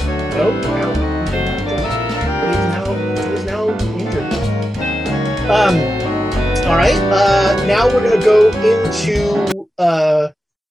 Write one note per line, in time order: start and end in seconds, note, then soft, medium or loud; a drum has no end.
0.00 0.29 D2 medium
0.00 0.21 D3 medium
0.00 0.21 F#3 medium
0.00 0.33 F#3 medium
0.00 0.22 A3 medium
0.00 0.33 A3 medium
0.00 0.22 C#4 medium
0.00 0.33 D4 medium
0.05 0.35 A3 medium
0.05 0.35 D4 medium
0.05 0.35 F#4 medium
0.05 0.34 C#5 medium
0.19 ride soft
0.30 0.62 A1 medium
0.30 0.62 G3 medium
0.30 0.64 G3 medium
0.30 0.52 A3 soft
0.30 0.63 A3 medium
0.30 0.63 B3 medium
0.30 0.63 C4 medium
0.30 0.53 C4 soft
0.30 0.64 C4 medium
0.30 0.63 E4 medium
0.30 0.53 G4 medium
0.30 0.54 B4 medium
0.30 ride medium
0.34 0.64 E3 medium
0.34 0.66 G3 medium
0.34 0.66 E4 medium
0.34 0.66 B4 medium
0.34 0.66 C5 medium
0.62 0.94 B1 medium
0.62 0.96 E3 medium
0.62 0.96 G3 medium
0.62 0.84 A3 medium
0.62 0.96 A3 medium
0.62 0.84 C4 medium
0.62 0.96 C4 medium
0.62 0.96 D4 medium
0.62 0.96 E4 medium
0.62 0.85 G4 medium
0.62 0.85 B4 medium
0.62 0.96 B4 medium
0.62 hi-hat pedal medium
0.62 ride medium
0.68 0.98 C4 medium
0.68 0.97 G4 medium
0.68 0.97 B4 medium
0.68 0.98 D5 loud
0.82 ride medium
0.94 1.25 D2 loud
0.94 1.16 D3 medium
0.94 1.16 F#3 soft
0.94 1.27 A3 medium
0.94 1.17 C4 medium
0.94 1.26 C4 medium
0.94 1.28 D#4 medium
0.94 1.17 D#4 medium
0.94 ride medium
0.99 1.29 C4 medium
0.99 1.30 F#4 medium
0.99 1.30 A4 medium
0.99 1.29 D#5 medium
1.26 1.57 F#1 medium
1.26 1.47 D3 medium
1.26 1.48 F#3 medium
1.26 1.57 F#3 medium
1.26 1.57 A3 medium
1.26 1.57 C4 medium
1.26 1.48 C4 medium
1.26 1.49 D#4 medium
1.26 hi-hat pedal medium
1.26 ride medium
1.31 1.59 A3 medium
1.31 1.58 D#4 medium
1.31 1.59 F#4 medium
1.31 1.59 C5 loud
1.46 ride soft
1.58 1.89 G1 medium
1.58 1.78 F3 medium
1.58 1.79 G3 soft
1.58 1.78 A#3 medium
1.58 1.80 A#3 medium
1.58 1.80 C4 medium
1.58 1.79 D4 medium
1.58 1.80 F4 soft
1.58 1.80 A#4 medium
1.58 ride medium
1.62 1.80 F4 medium
1.62 1.80 A4 medium
1.62 1.80 D5 loud
1.78 2.10 F3 medium
1.78 2.10 A#3 medium
1.78 2.10 E4 medium
1.78 kick medium
1.78 crash medium
1.82 2.12 D4 loud
1.82 2.12 A4 medium
1.82 2.12 A#4 medium
1.82 2.12 E5 loud
1.90 2.20 A#1 medium
1.90 2.11 G3 medium
1.90 2.12 C4 medium
1.90 2.12 F4 medium
1.90 2.12 A#4 medium
1.90 hi-hat pedal medium
2.09 2.21 A#3 medium
2.09 2.21 D4 medium
2.09 2.21 F4 medium
2.09 snare medium
2.09 ride soft
2.14 2.23 D4 medium
2.14 2.23 A4 medium
2.14 2.24 A#4 medium
2.14 2.24 F5 loud
2.21 2.39 D2 medium
2.21 2.43 G3 soft
2.21 2.73 A#3 medium
2.21 2.44 C4 medium
2.21 2.73 D4 medium
2.21 2.73 G4 medium
2.21 ride medium
2.25 2.44 F4 medium
2.25 2.75 F4 loud
2.25 2.44 A#4 medium
2.25 2.75 A#4 loud
2.25 2.75 D5 loud
2.25 2.75 G5 loud
2.42 2.83 F3 medium
2.42 2.83 A#3 medium
2.42 2.83 C4 medium
2.42 2.83 D4 medium
2.42 2.83 A#4 medium
2.53 2.84 G2 loud
2.53 2.74 G3 medium
2.53 2.75 C4 medium
2.53 2.75 F4 medium
2.53 2.75 A#4 medium
2.53 hi-hat pedal medium
2.53 ride medium
2.72 ride soft
2.85 3.15 G#2 medium
2.85 3.44 D#3 medium
2.85 3.44 F#3 medium
2.85 3.45 F#3 medium
2.85 3.06 G#3 medium
2.85 3.44 B3 medium
2.85 3.06 B3 medium
2.85 3.45 D#4 medium
2.85 3.06 F#4 medium
2.85 3.07 A#4 medium
2.85 3.46 A#4 medium
2.85 3.45 B4 loud
2.85 ride medium
3.15 3.46 F#2 medium
3.15 3.37 G#3 medium
3.15 3.34 G#3 medium
3.15 3.35 A#3 medium
3.15 3.38 B3 medium
3.15 3.35 B3 soft
3.15 3.35 D#4 medium
3.15 3.35 F#4 medium
3.15 3.38 F#4 medium
3.15 3.38 A#4 medium
3.15 hi-hat pedal medium
3.15 ride medium
3.36 ride soft
3.47 3.78 G2 medium
3.47 3.69 G3 medium
3.47 3.69 B3 medium
3.47 3.69 F4 medium
3.47 3.70 A4 medium
3.47 ride medium
3.68 3.79 G3 medium
3.68 3.79 A3 medium
3.68 3.79 B3 medium
3.68 3.79 D4 medium
3.68 3.79 F4 medium
3.79 4.11 A2 medium
3.79 4.00 G3 medium
3.79 4.01 B3 medium
3.79 4.01 F4 medium
3.79 4.01 A4 medium
3.79 hi-hat pedal medium
3.79 ride medium
3.99 4.12 D3 medium
3.99 4.12 F3 medium
3.99 4.12 A3 medium
3.99 ride medium
4.03 4.13 F3 medium
4.03 4.13 B3 medium
4.03 4.13 D4 medium
4.03 4.13 A4 medium
4.10 4.22 F#2 medium
4.10 4.32 C#3 medium
4.10 4.32 F#3 medium
4.10 4.32 A#3 medium
4.10 4.33 D#4 medium
4.10 4.33 G#4 medium
4.10 ride medium
4.14 4.32 D#3 medium
4.14 4.33 D#3 medium
4.14 4.33 A#3 medium
4.14 4.33 C#4 medium
4.14 4.33 F#4 medium
4.22 4.31 D#2 medium
4.31 4.41 C#2 medium
4.31 4.64 C#3 medium
4.31 4.64 D#3 medium
4.31 4.64 G#3 medium
4.31 4.64 A#3 medium
4.31 4.64 C#4 medium
4.31 4.64 D#4 medium
4.31 4.64 A#4 loud
4.31 snare medium
4.31 ride medium
4.41 4.73 G#2 medium
4.41 4.63 F#3 medium
4.41 4.63 A#3 medium
4.41 4.64 D#4 medium
4.41 4.64 G#4 medium
4.41 hi-hat pedal medium
4.62 ride soft
4.74 5.05 D#2 medium
4.74 5.05 C#3 medium
4.74 5.04 D#3 medium
4.74 4.95 F#3 soft
4.74 4.96 A#3 medium
4.74 5.04 C4 medium
4.74 4.96 D#4 soft
4.74 4.96 G#4 medium
4.74 ride medium
4.79 5.06 A#3 medium
4.79 5.06 D#4 medium
4.79 5.06 G#4 medium
4.79 5.06 C5 medium
5.05 5.37 C#2 medium
5.05 5.38 D#3 medium
5.05 5.27 F#3 medium
5.05 5.23 G#3 medium
5.05 5.23 A#3 medium
5.05 5.38 A#3 medium
5.05 5.28 A#3 medium
5.05 5.23 C#4 medium
5.05 5.38 C#4 medium
5.05 5.23 D#4 medium
5.05 5.28 D#4 medium
5.05 5.23 F#4 medium
5.05 5.28 G#4 medium
5.05 hi-hat pedal medium
5.05 ride medium
5.11 5.40 A#3 medium
5.11 5.40 D#4 medium
5.11 5.40 G#4 medium
5.11 5.40 C#5 loud
5.25 ride medium
5.37 5.68 B1 medium
5.37 5.58 B2 soft
5.37 5.70 D#3 medium
5.37 5.69 F#3 medium
5.37 5.59 A3 soft
5.37 5.70 B3 medium
5.37 5.59 C4 soft
5.37 5.60 D#4 medium
5.37 ride medium
5.42 5.71 A3 medium
5.42 5.72 D#4 medium
5.42 5.71 F#4 medium
5.42 5.71 B4 loud
5.69 6.00 A1 medium
5.69 5.90 B2 medium
5.69 6.01 F#3 medium
5.69 5.90 A3 medium
5.69 6.01 A3 medium
5.69 5.90 C4 medium
5.69 6.01 C4 medium
5.69 5.91 D#4 medium
5.69 hi-hat pedal medium
5.69 ride medium
5.73 6.03 A3 medium
5.73 6.03 D#4 medium
5.73 6.02 F#4 medium
5.73 6.03 C5 loud
6.00 6.31 G1 medium
6.00 6.21 B2 medium
6.00 6.32 F#3 medium
6.00 6.22 A3 soft
6.00 6.33 A3 medium
6.00 6.22 C4 medium
6.00 6.34 C4 loud
6.00 6.33 D#4 medium
6.00 6.23 D#4 medium
6.00 6.33 F#4 loud
6.00 6.34 A4 loud
6.00 6.33 D#5 loud
6.00 ride medium
6.31 6.63 F#1 medium
6.31 6.53 B2 medium
6.31 6.64 D#3 medium
6.31 6.64 F#3 medium
6.31 6.50 A3 medium
6.31 6.54 A3 medium
6.31 6.50 B3 medium
6.31 6.64 B3 medium
6.31 6.50 C4 medium
6.31 6.54 C4 medium
6.31 6.50 D#4 medium
6.31 6.54 D#4 medium
6.31 6.50 F#4 medium
6.31 6.64 F#4 medium
6.31 6.65 B4 loud
6.31 hi-hat pedal medium
6.31 ride medium
6.36 6.65 A3 medium
6.36 6.65 D#4 medium
6.63 6.94 E1 medium
6.63 6.85 E3 medium
6.63 6.85 G3 medium
6.63 6.84 A3 medium
6.63 6.84 C#4 medium
6.63 6.84 D4 medium
6.63 6.85 D4 medium
6.63 6.83 F#4 medium
6.63 6.84 C#5 loud
6.63 ride medium
6.67 6.86 F#4 medium
6.83 7.26 G3 medium
6.83 7.27 B3 medium
6.83 7.27 B3 loud
6.83 7.27 D4 medium
6.83 7.26 F#4 medium
6.83 7.27 G4 medium
6.83 7.27 D5 loud
6.83 kick medium
6.83 crash medium
6.95 7.26 A1 medium
6.95 7.16 E3 medium
6.95 7.12 G3 medium
6.95 7.16 G3 medium
6.95 7.12 B3 medium
6.95 7.13 D4 medium
6.95 7.17 D4 medium
6.95 7.13 E4 medium
6.95 7.13 F#4 medium
6.95 7.17 F#4 medium
6.95 hi-hat pedal medium
7.26 7.58 B1 medium
7.26 7.58 D3 medium
7.26 7.47 E3 medium
7.26 7.48 G3 medium
7.26 7.58 G3 medium
7.26 7.59 B3 medium
7.26 7.59 C#4 medium
7.26 7.48 D4 medium
7.26 7.59 F#4 medium
7.26 7.49 F#4 medium
7.26 7.59 G4 medium
7.26 7.59 C#5 loud
7.26 ride medium
7.45 7.57 G3 medium
7.45 7.57 B3 medium
7.45 7.57 D4 medium
7.45 7.57 E4 medium
7.45 7.57 F#4 medium
7.45 snare soft
7.58 7.70 D2 loud
7.58 7.78 D3 medium
7.58 7.80 E3 medium
7.58 7.77 G3 medium
7.58 7.80 G3 medium
7.58 7.79 G3 medium
7.58 7.78 B3 medium
7.58 7.80 D4 medium
7.58 7.79 D4 medium
7.58 7.80 F#4 medium
7.58 7.79 F#4 medium
7.58 7.79 B4 loud
7.58 hi-hat pedal medium
7.58 ride medium
7.70 7.79 B1 medium
7.77 7.89 G1 medium
7.77 8.10 C#3 medium
7.77 8.09 E3 medium
7.77 8.08 E3 medium
7.77 8.09 G3 medium
7.77 8.09 B3 medium
7.77 8.07 C#4 medium
7.77 8.07 G4 medium
7.77 ride medium
7.89 8.08 E2 medium
7.89 8.11 A2 medium
7.89 8.11 G3 medium
7.89 8.11 C#4 medium
7.89 8.12 F#4 medium
7.89 ride medium
8.07 8.52 E3 medium
8.07 8.53 B3 medium
8.07 8.52 C#4 medium
8.07 8.51 E4 medium
8.07 8.51 G4 medium
8.07 8.53 G4 medium
8.07 8.52 B4 loud
8.07 muted upright bass stroke soft
8.20 8.51 F#2 medium
8.20 8.42 A2 medium
8.20 8.42 G3 medium
8.20 8.43 C#4 medium
8.20 8.43 F#4 medium
8.20 hi-hat pedal medium
8.20 ride medium
8.41 ride soft
8.51 8.83 G2 medium
8.51 8.73 A2 soft
8.51 9.04 E3 medium
8.51 8.74 G3 medium
8.51 9.04 G3 medium
8.51 9.03 B3 medium
8.51 9.04 C#4 medium
8.51 8.74 C#4 medium
8.51 9.04 E4 medium
8.51 8.75 F#4 medium
8.51 9.03 G4 medium
8.51 9.03 C#5 medium
8.51 ride medium
8.84 9.14 E2 medium
8.84 9.05 A2 medium
8.84 9.02 G3 medium
8.84 9.05 G3 medium
8.84 9.01 B3 medium
8.84 9.02 C#4 medium
8.84 9.06 C#4 medium
8.84 9.01 E4 medium
8.84 9.02 F#4 medium
8.84 9.06 F#4 medium
8.84 hi-hat pedal medium
8.84 high tom medium
9.04 high tom medium
9.14 9.46 D2 medium
9.14 9.36 D3 medium
9.14 9.36 F#3 medium
9.14 9.52 F#3 medium
9.14 9.37 C#4 medium
9.14 9.52 D4 medium
9.14 9.37 E4 medium
9.14 9.52 E4 medium
9.14 9.52 C#5 medium
9.14 kick medium
9.14 crash medium
9.34 9.46 A3 medium
9.34 9.46 C#4 medium
9.34 9.46 D4 medium
9.34 9.46 E4 medium
9.34 9.46 F#4 medium
9.45 9.52 C#2 medium
9.45 9.52 D3 medium
9.45 9.52 F#3 medium
9.45 9.52 C#4 medium
9.45 9.52 E4 medium
9.45 hi-hat pedal medium
9.45 ride medium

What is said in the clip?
Oh, ow! He did not enjoy that. He is now he is now injured. Um, all right. Uh, now we're gonna go into uh,